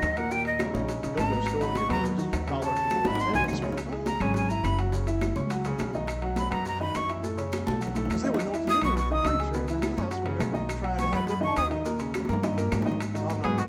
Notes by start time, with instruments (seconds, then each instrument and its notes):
Already playing: grand piano D#3 D#4 F#4, flute D#5
0.02 upright bass D#2, high bongo, low bongo, high timbale, low timbale, claves, maracas
0.17 grand piano A#2 A#3 A#4, flute F#5, high bongo, high conga, high timbale, maracas
0.30 grand piano A#2 A#3 A#4, flute G5, high bongo, high conga, maracas
0.45 flute D#5, high bongo, high conga, high timbale
0.59 grand piano C#3 C#4 D#4, high bongo, high conga, high timbale, low timbale, claves, maracas
0.73 upright bass A#1, grand piano C#3 C#4 D#4, high conga, maracas
0.88 high bongo, high conga, high timbale, maracas
1.03 upright bass A#1, grand piano C#3 C#4 D#4, high bongo, high conga, high timbale, maracas
1.17 upright bass G#1, flute A#5, high bongo, low bongo, high conga, high timbale, low timbale, claves, maracas
1.32 grand piano B2 B3 B4, high bongo, high conga, maracas
1.46 high bongo, high conga, high timbale, claves, maracas
1.61 grand piano D#3 D#4 F#4, flute B5, high bongo, high conga, high timbale, maracas
1.75 flute C#6, high bongo, high conga, high timbale, low timbale, maracas
1.89 upright bass D#2, grand piano B2 B3 B4, flute A#5, low conga, high timbale, claves, maracas
2.04 high bongo, high conga, low conga, maracas
2.18 grand piano D#3 D#4 F#4, high bongo, high conga, maracas
2.33 upright bass D#2, high bongo, low bongo, high timbale, low timbale, claves, maracas
2.47 grand piano C#3 C#4 C#5, high bongo, high conga, high timbale, maracas
2.62 grand piano C#3 C#4 C#5, flute A5, high bongo, high conga, maracas
2.76 high bongo, high conga, high timbale, maracas
2.90 grand piano F#3 F#4 A4, high bongo, high conga, high timbale, low timbale, claves, maracas
3.05 upright bass G#1, grand piano D#3 D#4 F#4, flute B5, high bongo, high conga, high timbale, maracas
3.15 high bongo
3.19 flute C6, high conga, maracas
3.33 upright bass C2, grand piano D#3 D#4 F#4, flute G#5, low bongo, high conga, low timbale, maracas
3.44 low bongo
3.48 upright bass C#2, high conga, low timbale, claves, maracas
3.53 low bongo
3.62 grand piano C#3 C#4 C#5, high conga, low timbale, maracas
3.72 low bongo
3.77 high bongo, high conga, high timbale, claves, maracas
3.91 grand piano G#3 G#4 G#5, high bongo, high conga, high timbale
4.06 flute A#5, high bongo, high conga, high timbale, low timbale, maracas
4.20 upright bass G#1, grand piano C#3 C#4 C#5, flute G#5, low conga, high timbale, claves, maracas
4.34 flute G#5, high bongo, high conga, low conga, maracas
4.49 grand piano E3 E4 E5, flute A#5, high bongo, high conga, maracas
4.64 upright bass F#1, flute B5, high bongo, low bongo, high conga, high timbale, low timbale, claves, maracas
4.78 grand piano F#3 F#4 F#5, high bongo, high conga, high timbale, maracas
4.92 grand piano C#3 C#4 C#5, high bongo, high conga, maracas
5.07 grand piano E3 E4 E5, high bongo, high conga, high timbale, maracas
5.21 high bongo, high conga, high timbale, low timbale, claves, maracas
5.36 upright bass C#2, grand piano C#4 C#5 C#6, high conga, maracas
5.50 grand piano F#3 F#4 F#5, high bongo, high conga, high timbale, maracas
5.65 grand piano C#3 C#4 C#5, high bongo, high timbale, maracas
5.79 upright bass B1, high bongo, low bongo, high conga, high timbale, low timbale, claves, maracas
5.93 grand piano D#3 D#4 D#5, high bongo, high conga, maracas
6.07 high bongo, high conga, high timbale, claves, maracas
6.22 grand piano F#3 F#4 F#5, high bongo, high conga, high timbale
6.36 flute B5, high bongo, high conga, high timbale, low timbale, maracas
6.50 upright bass F#2, grand piano B2 B3 B4, flute A#5, low conga, high timbale, claves, maracas
6.65 flute A#5, high bongo, high conga, maracas
6.80 grand piano D#3 D#4 D#5, flute B5, high bongo, high conga
6.94 upright bass F#2, flute C#6, high bongo, low bongo, high conga, high timbale, low timbale, claves, maracas
7.09 grand piano E3 E4 E5, high bongo, high conga, high timbale, maracas
7.23 grand piano A2 A3 A4, high bongo, high conga, maracas
7.37 grand piano C#3 C#4 C#5, high bongo, high conga, high timbale, maracas
7.52 high bongo, high conga, high timbale, low timbale, claves, maracas
7.66 upright bass B1, grand piano A3 A4 A5, high bongo, high conga, maracas
7.80 grand piano F#3 F#4 F#5, high conga, high timbale, maracas
7.87 low bongo
7.94 grand piano A2 A3 A4, low bongo, high conga, high timbale, maracas
8.05 low bongo
8.10 upright bass E2, high conga, high timbale, low timbale, claves, maracas
8.15 low bongo
8.24 grand piano D#3 D#4 D#5, high conga, maracas
8.34 low bongo
8.39 high bongo, high conga, high timbale, claves, maracas
8.53 grand piano E3 E4 E5, high bongo, high conga, high timbale, maracas
8.67 flute D#6, high bongo, high conga, high timbale, low timbale, maracas
8.81 upright bass B1, grand piano B2 B3 B4, flute C#6, low conga, high timbale, claves, maracas
8.97 flute C#6, high bongo, maracas
9.11 grand piano D#3 D#4 D#5, flute D#6, high bongo, high conga
9.25 upright bass C#2, flute E6, high bongo, low bongo, high conga, high timbale, low timbale, claves, maracas
9.39 grand piano G#3 G#4 G#5, high bongo, high conga, high timbale, maracas
9.54 grand piano B2 B3 B4, high bongo, high conga, maracas
9.68 grand piano E3 E4 E5, high bongo, high conga, high timbale, maracas
9.82 high bongo, high conga, high timbale, low timbale, claves, maracas
9.97 upright bass F#2, grand piano C#4 C#5 C#6, high conga, maracas
10.11 grand piano F#3 F#4 F#5, high bongo, high conga, high timbale, maracas
10.25 grand piano C#3 C#4 C#5, high bongo, high conga, high timbale
10.40 upright bass B1, high bongo, low bongo, high conga, high timbale, low timbale, claves, maracas
10.53 grand piano D#3 D#4 D#5, high bongo, high conga, maracas
10.69 high bongo, high conga, high timbale, claves, maracas
10.83 grand piano F#3 F#4 F#5, high bongo, high conga, high timbale
10.98 flute C#6, high bongo, high conga, high timbale, low timbale, maracas
11.12 upright bass F#2, grand piano B2 B3 B4, flute B5, low conga, high timbale, claves, maracas
11.27 flute B5, high bongo, high conga, low conga, maracas
11.41 grand piano D#3 D#4 D#5, flute C#6, high bongo, high conga
11.56 upright bass D#2, flute D#6, high bongo, low bongo, high conga, high timbale, low timbale, claves, maracas
11.70 grand piano D#3 D#4 D#5, high bongo, high conga, high timbale, maracas
11.84 grand piano A#2 A#3 A#4, high bongo, high conga, maracas
11.99 grand piano C#3 C#4 C#5, high bongo, high timbale, maracas
12.14 high bongo, high conga, high timbale, low timbale, claves, maracas
12.25 grand piano A#3, high bongo
12.29 upright bass G2, grand piano A#4 A#5, high conga, maracas
12.33 low bongo
12.43 grand piano D#3 D#4 D#5, high bongo, high conga, high timbale, maracas
12.53 grand piano A#2 A#3, low bongo
12.58 grand piano A#4, high conga, high timbale, maracas
12.72 upright bass G#2, low bongo, high conga, high timbale, low timbale, claves, maracas
12.82 grand piano D#3 D#4 D#5, low bongo
12.86 high conga, maracas
12.92 low bongo
13.00 high bongo, high conga, high timbale, claves, maracas
13.14 grand piano D#3 D#4 F#4, high bongo, high conga, high timbale, maracas
13.29 high bongo, high conga, high timbale, low timbale, maracas
13.43 upright bass G#2, grand piano B2 B3 B4, tenor saxophone G#4, low conga, high timbale, claves, maracas
13.58 tenor saxophone F#4, high bongo, high conga, maracas